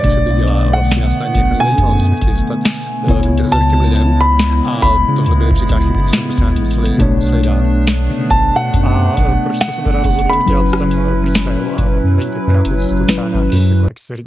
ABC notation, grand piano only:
X:1
M:4/4
L:1/16
Q:"Swing 16ths" 1/4=69
K:Bdor
V:1 name="Grand piano"
d3 f4 g8- g | a3 b3 b8 z2 | z6 a f4- f f3 b- | b12- b2 z2 |]